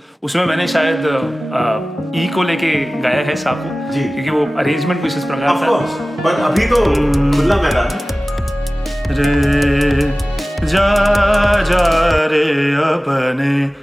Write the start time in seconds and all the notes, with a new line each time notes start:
0.45 D#3 C#4
0.64 A#3
0.83 C#4
1.21 D#3 D#4
1.41 A#3
1.60 D#3 F#4
1.78 F#3
1.98 D#3 C#4
2.16 A#3
2.36 C#4
2.74 D#3 D#4
2.93 A#3
3.12 D#3 F4
3.31 F#3 D#4
3.50 D#3 C#4
3.70 A#3
3.89 C#4
4.27 D#3 D#4
4.46 A#3
4.65 D#3 F#4
4.84 F#3
5.03 D#3 C#4
5.23 A#3
5.42 C#4
5.80 D#3 D#4
6.00 A#3
6.18 D#3 F4
6.37 F#3 D#4
6.56 D#1 D#3 C#4 F#4 C#5, kick, closed hi-hat
6.75 closed hi-hat
6.85 D#1, kick
6.95 closed hi-hat
7.14 D#1, closed hi-hat
7.33 D#5, snare, closed hi-hat
7.52 D#1, kick
7.71 D#1 F#5, kick, closed hi-hat
7.90 closed hi-hat
8.00 closed hi-hat
8.09 D#1 C#5, kick, closed hi-hat
8.28 D#6, closed hi-hat
8.38 D#1, kick
8.48 D#1, closed hi-hat
8.67 closed hi-hat
8.85 D#5, snare, closed hi-hat
9.05 D#1, kick
9.24 F5, closed hi-hat
9.34 D#2, cross-stick
9.43 D#1 D#5, kick, closed hi-hat
9.53 closed hi-hat
9.62 D#1 C#5, kick, closed hi-hat
9.81 closed hi-hat
9.91 D#1, kick
10.01 closed hi-hat
10.20 D#1, closed hi-hat
10.39 D#5, snare, closed hi-hat
10.58 D#1, kick
10.77 D#1 F#5, kick, closed hi-hat
10.96 C#1, closed hi-hat
11.06 D#1, closed hi-hat
11.15 D#1 C#5, kick, closed hi-hat
11.34 C#6, closed hi-hat
11.44 D#1, kick
11.53 D#1, closed hi-hat
11.72 closed hi-hat
11.79 closed hi-hat
11.85 closed hi-hat
11.92 D#5 D#6, snare, closed hi-hat
12.11 D#1 A#5, kick